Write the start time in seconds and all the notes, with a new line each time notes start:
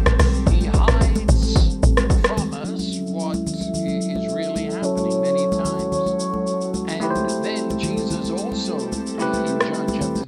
Already playing: G3 C4 A4
0.06 A1, cross-stick, shaker
0.19 B1, cross-stick, open hi-hat, high conga, low conga, shaker
0.34 shaker
0.47 A1, kick, shaker
0.61 high conga, shaker
0.74 kick, shaker
0.88 A1, cross-stick, shaker
1.01 kick, shaker
1.15 high conga, shaker
1.28 A1, low conga, shaker
1.42 high conga, shaker
1.56 kick, low conga, shaker
1.70 shaker
1.83 A1, shaker
1.97 cross-stick, high conga, shaker
2.10 kick, shaker
2.24 cross-stick, shaker
2.37 high conga, low conga, shaker
2.52 shaker
2.64 F#3 C#4 E4 A4 E5, shaker
2.68 A4
2.73 F#5
2.79 E5, high conga, shaker
2.92 shaker
3.07 shaker
3.20 shaker
3.34 high conga, shaker
3.47 low conga, shaker
3.61 high conga, shaker
3.74 low conga, shaker
3.88 high conga, shaker
4.01 shaker
4.15 high conga
4.29 shaker
4.43 shaker
4.56 high conga, shaker
4.70 shaker
4.82 F#3 C#4 E4 F#4 C#5, shaker
4.86 A4
4.97 high conga, shaker
5.11 shaker
5.25 shaker
5.38 shaker
5.52 high conga, shaker
5.65 low conga, shaker
5.79 high conga, shaker
5.92 C#5, low conga, shaker
6.06 high conga, shaker
6.20 shaker
6.34 high conga
6.47 shaker
6.61 shaker
6.74 high conga, shaker
6.88 shaker
7.00 G3 A3 C4 E4 G4 A4, shaker
7.04 B4
7.11 C5
7.15 high conga, shaker
7.29 shaker
7.43 shaker
7.56 shaker
7.70 high conga, shaker
7.83 low conga, shaker
7.97 high conga, shaker
8.10 low conga, shaker
8.24 high conga, shaker
8.38 shaker
8.52 high conga
8.65 shaker
8.79 shaker
8.92 high conga, shaker
9.06 shaker
9.18 A3 E4 G4, shaker
9.22 B4
9.33 high conga, shaker
9.47 shaker
9.61 cross-stick, shaker
9.74 shaker
9.88 high conga, shaker
10.01 low conga, shaker
10.15 high conga, shaker